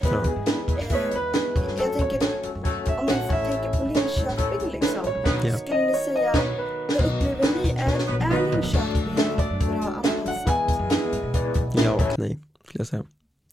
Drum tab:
CC |----------------|----------------|----------------|x---------x-----|
HH |x-x-x-x-x-x-x-x-|x-x-x-x-x-x-x-o-|x-x-x-x-x-x-x-x-|----------------|
SD |----o--o----o--o|----o-------o---|----o--o----o---|o---------o----o|
T1 |----------------|----------------|----------------|----------------|
T2 |----------------|----------------|----------------|----------------|
FT |----------------|----------------|----------------|----------------|
BD |o-o---o-o-----o-|--o-----o-o---o-|--o---o-o-------|o---------o-----|

CC |x---------------|x---------------|----------------|
HH |--x-x-x---------|--x-x-x-x-x-x-x-|x-x-x-x-x-x-x-x-|
SD |----o--ooo------|----o-------o---|----o-------o--o|
T1 |-----------o----|----------------|----------------|
T2 |------------o---|----------------|----------------|
FT |--------------oo|----------------|----------------|
BD |o-o---o-o-------|o-o---o-o-------|o-o-----o-o---o-|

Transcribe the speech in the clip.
Ja, Eh, jag tänker, om ni tänker på Linköping liksom. Ja. Skulle ni säga, hur upplever ni, är, är Linköping bra anpassat? Ja och nej skulle jag säga.